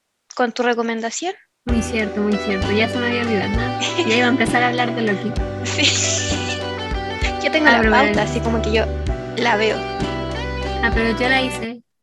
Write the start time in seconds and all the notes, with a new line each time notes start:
1.67 E2 E3 B3 D4 F#4 G4 D5 F#5, kick, ride
1.99 F#4 G4 D5, ride
2.30 F#4 G4 B4, ride
2.35 E5
2.50 D5
2.61 G2 E3 B3 D4 F#4 G4 A4, snare, ride
2.65 B4
2.80 D5
2.91 F#4 G4 D5, ride
2.95 B4
3.12 A4
3.23 F#4 G4 D5, snare, ride
3.27 G4
3.42 A4
3.54 A2 F#4 G4 D5, kick, ride
3.59 G4
3.84 F#4 G4 D5, ride
3.89 E4
4.15 F#4 G4 D5, ride
4.45 B2 B3 D4 F#4 G4 D5, snare, ride
4.49 E3
4.78 F#4 G4 E5, ride
5.07 F#4 G4 D5, ride
5.35 G2 B3 D4 G4 F#5, kick, ride
5.39 F#4 D5
5.67 F#4 G4 D5, ride
5.98 F#4 G4 D5, ride
6.04 E5
6.19 D5
6.29 F#2 E3 B3 D4 F#4 G4 B4, snare, ride
6.34 B4
6.49 D5
6.59 F#4 G4 B4 D5, ride
6.79 A4
6.91 F#4 G4 D5, kick, ride
6.95 G4
7.10 A4
7.21 E2 F#4 G4 D5, kick, ride
7.26 G4
7.53 E4 F#4 G4 D5, ride
7.83 F#4 G4 E5, kick, ride
8.13 D2 E3 B3 D4 F#4 G4 D5, snare, ride
8.45 F#4 G4 E5, ride
8.75 F#4 G4, ride
8.79 D5
9.06 B1 G3 B3 D4 F#4 G4 E5 F#5, kick, ride
9.37 F#4 G4 A4, ride
9.43 B4
9.68 F#4 G4 E5, ride
9.74 G4
9.99 C2 E3 B3 D4 F#4 G4 D5, snare, ride
10.04 E4
10.29 F#4 G4 D5, ride
10.36 B4
10.60 F#4 G4 D5, ride
10.64 G4, snare
10.92 B1 F#4 G4 D5, kick, ride
10.97 E4
11.23 F#4 G4 D5, ride
11.28 D4
11.54 F#4 G4 D5, ride